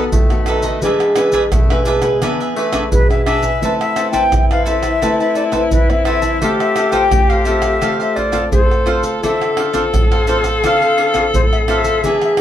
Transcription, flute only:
2.92 B4
3.10 E5
3.25 E5
3.80 E5
4.11 G5
4.51 F5
4.66 E5
5.20 E5
5.36 D5
5.71 B4
5.90 E5
6.06 E5
6.59 E5
6.91 G5
7.29 F5
7.45 E5
8.01 E5
8.16 D5
8.53 C5
9.24 E5
10.28 C5
10.65 F5
11.35 C5
11.52 E5
11.68 E5
12.25 E5

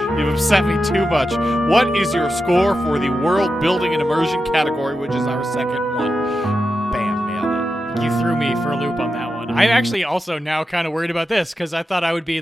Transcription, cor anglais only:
0.08 A#4
0.49 G#4
0.90 F5
1.31 D5
2.13 F5
2.55 D#5
3.36 B4
3.77 A#4
5.09 B4
5.99 G#4
6.45 F#4
7.43 E4
7.96 F4

